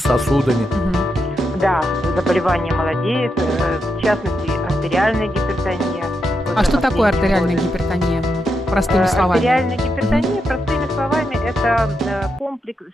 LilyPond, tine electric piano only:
\new Staff \with { instrumentName = "Tine electric piano" } { \time 4/4 \key d \major \tempo 4 = 136 <e' fis' a' d''>8 <e' fis' a' d''>8 <e' fis' a' d''>8 <e' fis' a' d''>8 <e' fis' a' d''>8 <e' fis' a' e''>8 <e' fis' a' d''>8 <e' fis' a' cis''>8 | <d' fis' b' d''>8 <d' fis' b' d''>8 <d' fis' b' d''>8 <d' fis' b' d''>8 <d' fis' b' d''>8 <d' fis' b' d''>8 <d' fis' b' d''>8 <d' fis' b' d''>8 | <e' fis' a' d''>8 <e' fis' a' d''>8 <e' fis' a' d''>8 <e' fis' a' d''>8 <e' fis' a' d''>8 <e' fis' a' d''>8 <e' fis' a' d''>8 <e' fis' a' d''>8 | <d' fis' b' d''>8 <d' fis' b' d''>8 <d' fis' b' d''>8 <d' fis' b' d''>8 <d' fis' b' e''>8 <d' fis' b' d''>8 <d' fis' b' e''>8 <d' fis' b' d''>8 |
<e' g' b' e''>8 <e' g' b' e''>8 <e' g' b' e''>8 <e' g' b' e''>8 <e' g' b' e''>8 <e' g' b' e''>8 <e' g' b' e''>8 <e' g' b' e''>8 | <e' a' cis'' e''>8 <e' a' cis'' fis''>8 <e' a' cis'' e''>8 <e' a' cis'' fis''>8 <e' a' cis'' e''>8 <e' a' cis'' e''>8 <e' a' cis'' e''>8 <e' a' cis'' e''>8 | <e' fis' a' d''>8 <e' fis' a' d''>8 <e' fis' a' d''>8 <e' fis' a' d''>8 <e' fis' a' d''>8 <cis'' e''>8 <d'' fis''>8 <fis'' a''>8 | }